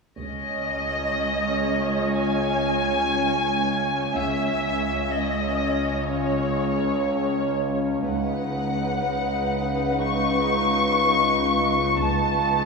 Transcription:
0.21 C#2 C#4 C#5 D#5
2.17 G#5
4.14 C#2 C#4 C#5 E5
5.14 D#5
6.10 C#5
8.07 C#2 D#4 B4 F#5
10.04 C#6
12.00 C#2 D#4 B4 A5

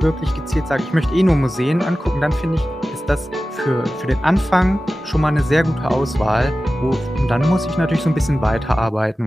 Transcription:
0.00 F#3 B3 C#4 D4 A4, kick, closed hi-hat
0.26 B2 F#3 B3 D4 G#4, kick, closed hi-hat
0.52 F#3 B3 C#4 D4 A4, kick, closed hi-hat
0.77 B2 F#3 B3 D4 G#4, snare, closed hi-hat
1.03 F#3 A3 B3 D4 F#4, kick, closed hi-hat
1.29 D3 F#3 A3 D4 F#4, kick, closed hi-hat
1.54 F#3 A3 B3 D4 G#4, closed hi-hat
1.79 D3 F#3 A3 D4 F#4 D5, snare, closed hi-hat
2.05 F#3 A3 C#4 D4 A4 B4, kick, closed hi-hat
2.31 D3 F#3 A3 D4 G#4, kick, snare, closed hi-hat
2.57 F#3 A3 C#4 D4 A4, kick, closed hi-hat
2.82 D3 F#3 A3 D4 B4, snare, closed hi-hat
3.08 F#3 A3 D4, kick, closed hi-hat
3.33 D3 F#3 A3 D4 F#4 A4, closed hi-hat
3.59 F#3 A3 B3 D4 G#4 A4, closed hi-hat
3.85 D3 F#3 A3 D4 F#4, snare, closed hi-hat
4.10 F#3 A3 C#4 D4 A4, kick, closed hi-hat
4.36 D3 F#3 A3 D4 G#4, kick, snare, closed hi-hat
4.61 F#3 A3 C#4 D4 A4, kick, closed hi-hat
4.87 D3 F#3 A3 D4 G#4, snare, closed hi-hat
5.13 F#3 A3 D4 F#4, kick, closed hi-hat
5.39 B1 B2 F#3 B3 D4 F#4, kick, closed hi-hat
5.64 B1 F#3 B3 D4 G#4, closed hi-hat
5.90 D2 B2 F#3 B3 D4 F#4, snare, closed hi-hat
6.15 B1 F#3 B3 C#4 D4 G#4 A4, kick, closed hi-hat
6.40 B2 F#3 B3 D4 G#4 A4, kick, closed hi-hat
6.65 B1 F#3 B3 C#4 D4 A4 B4, kick, closed hi-hat
6.91 G#1 B2 F#3 B3 D4 B4, snare, closed hi-hat
7.16 A1 F#3 B3 D4 B4, kick, closed hi-hat
7.41 B1 B2 F#3 B3 D4 F#4 D5, closed hi-hat
7.68 F#3 B3 D4 G#4, closed hi-hat
7.93 B2 F#3 B3 D4 F#4, snare, closed hi-hat
8.18 C#2 F#3 B3 C#4 D4 A4, kick, closed hi-hat
8.44 B2 F#3 B3 D4 G#4, kick, closed hi-hat
8.69 B1 F#3 B3 C#4 D4 A4, kick, closed hi-hat

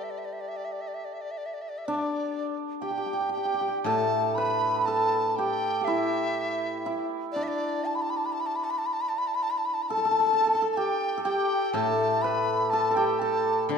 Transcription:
Already playing: G3 G4 A4 B4
0.03 E5
0.10 D5
0.18 E5
0.25 D5
0.33 E5
0.40 D5
0.48 E5
0.56 D5
0.65 E5
0.72 D5
0.81 E5
0.88 D5
0.94 E5
1.05 D5
1.13 E5
1.21 D5
1.31 E5
1.38 D5
1.46 E5
1.54 D5
1.61 E5
1.69 D5
1.78 E5
1.86 D4 D5
2.81 G4 G5
2.90 G4
2.98 G4
3.06 G4
3.13 G4
3.20 G4
3.29 G4 G5
3.37 G4
3.45 G4
3.54 G4
3.61 G4
3.68 G4
3.83 A2 A4 A5
4.35 B4 B5
4.86 A4 A5
5.29 A5
5.36 G4 G5
5.81 G4 E5
5.87 E4
6.86 E4
7.32 D4 D5
7.43 E5
7.48 D5
7.85 A5
7.95 B5
8.02 A5
8.10 B5
8.17 A5
8.25 B5
8.33 A5
8.40 B5
8.46 A5
8.56 B5
8.64 A5
8.70 B5
8.78 A5
8.86 B5
8.93 A5
9.01 B5
9.09 A5
9.18 B5
9.27 A5
9.35 B5
9.42 A5
9.50 B5
9.58 A5
9.65 B5
9.74 A5
9.82 B5
9.88 A4 A5
9.97 A4
10.05 A4
10.11 A4
10.19 A4
10.26 A4
10.33 A4
10.41 A4
10.47 A4
10.55 A4
10.62 A4
10.72 A5
10.77 G4 G5
11.18 A4
11.24 G4 G5
11.73 A2 A4 A5
12.22 B4 B5
12.70 A4 A5
12.91 A4 A5
12.95 G4 G5
13.19 A4 A5
13.69 D3 D4 D5

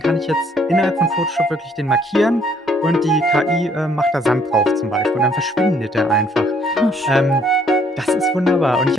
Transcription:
0.04 C#4 F4 A#4 C#5
0.31 A#5
0.57 C#4 F4 A#4 C#5
0.71 F5
0.83 C#4 F4 A#4 C#5
0.97 G#5
1.09 A#5
1.36 F5
1.88 G#5
2.15 D#4 F4 G#4 C#5
2.41 A#5
2.68 D#4 F4 G#4 C#5
2.82 A#5
2.94 D#4 F4 G#4 A#4
3.08 G#5
3.20 F5
3.34 D#4 F4 G#4 C#5
3.46 F5
3.99 F5
4.25 D#4 F#4 A#4 C#5
4.51 G#5
4.66 D#4 F#4 A#4 C#5
4.92 F#5
5.05 D#4 F#4 A#4 C#5
5.18 G#5
5.31 A#5
5.57 D#4 F#4 A#4 C#5 F#5
5.97 D#4 F#4 A#4 C#5
6.10 G#5
6.36 D#4 F#4 A#4 C#5
6.63 A#5
6.76 D#4 F#4 A#4 D#5
7.03 A#5
7.15 D#4 F#4 A#4 C#5
7.29 G#5
7.41 F#5
7.68 D#4 F#4 A#4 C#5 F#5
8.08 D#4 F#4 A#4 C#5
8.20 F#5
8.46 C#4 F4 A#4 C#5
8.73 A#5
8.87 C#4 F4 A#4 C#5

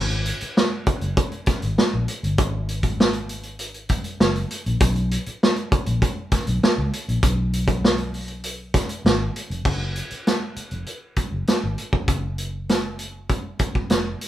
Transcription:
Already playing: G#1
0.10 closed hi-hat
0.25 closed hi-hat
0.41 muted fingered electric bass stroke, closed hi-hat
0.57 snare
0.86 muted fingered electric bass stroke, kick, closed hi-hat
1.01 F#1, closed hi-hat
1.17 kick, closed hi-hat
1.32 closed hi-hat
1.46 muted fingered electric bass stroke, kick, snare, closed hi-hat
1.62 G#1, closed hi-hat
1.78 muted fingered electric bass stroke, snare
1.94 A#1
2.08 closed hi-hat
2.23 G1, closed hi-hat
2.38 G#1, kick, closed hi-hat
2.69 closed hi-hat
2.83 kick, closed hi-hat
3.00 snare
3.13 closed hi-hat
3.29 closed hi-hat
3.43 closed hi-hat
3.59 closed hi-hat
3.74 closed hi-hat
3.89 kick, closed hi-hat
4.04 closed hi-hat
4.20 F#1, snare
4.36 closed hi-hat
4.51 closed hi-hat
4.66 A#1, closed hi-hat
4.80 B1, kick, closed hi-hat
4.96 closed hi-hat
5.11 closed hi-hat
5.26 muted fingered electric bass stroke, closed hi-hat
5.43 snare
5.56 closed hi-hat
5.72 muted fingered electric bass stroke, kick, closed hi-hat
5.86 A#1, closed hi-hat
6.02 kick, closed hi-hat
6.31 muted fingered electric bass stroke, kick, snare, closed hi-hat
6.47 B1, closed hi-hat
6.63 snare
6.78 C#2
6.93 closed hi-hat
7.09 A#1, closed hi-hat
7.23 B1, kick, closed hi-hat
7.53 closed hi-hat
7.68 kick, closed hi-hat
7.85 snare
7.98 closed hi-hat
8.14 open hi-hat
8.28 closed hi-hat
8.44 closed hi-hat
8.74 kick, snare, closed hi-hat
8.89 closed hi-hat
9.05 G#1, snare
9.36 closed hi-hat
9.50 F1, closed hi-hat
9.65 F#1, kick, crash
9.96 closed hi-hat
10.10 muted fingered electric bass stroke, closed hi-hat
10.27 snare, closed hi-hat
10.56 muted fingered electric bass stroke, closed hi-hat
10.71 F1, closed hi-hat
10.86 closed hi-hat
11.16 muted fingered electric bass stroke, kick, closed hi-hat
11.32 F#1
11.47 snare, closed hi-hat
11.63 G#1
11.78 closed hi-hat
11.93 F1, kick
12.08 F#1, kick, closed hi-hat
12.38 closed hi-hat
12.69 snare, closed hi-hat
12.99 closed hi-hat
13.29 kick, closed hi-hat
13.59 kick, closed hi-hat
13.75 kick
13.90 F1, snare, closed hi-hat
14.21 closed hi-hat

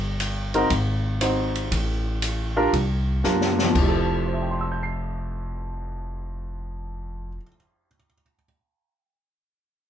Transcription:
Already playing: G1
0.20 hi-hat pedal, ride
0.54 C4 D#4 F#4 A#4, ride
0.70 G#1, kick, ride
1.21 C4 D#4 F#4 C5, cross-stick, hi-hat pedal, ride
1.55 ride
1.71 A1, kick, ride
2.22 hi-hat pedal, ride
2.56 D4 F4 G4 A#4
2.73 C2, kick, ride
3.24 F#2 D4 F4 G4 A#4, snare, hi-hat pedal
3.41 snare
3.59 snare
3.63 F2
3.69 F3
3.75 F1 E4, kick, crash
3.81 G4
3.88 A4
4.26 C5
4.33 E5
4.42 G5
4.51 C6
4.61 E6
4.72 G6
4.83 C7

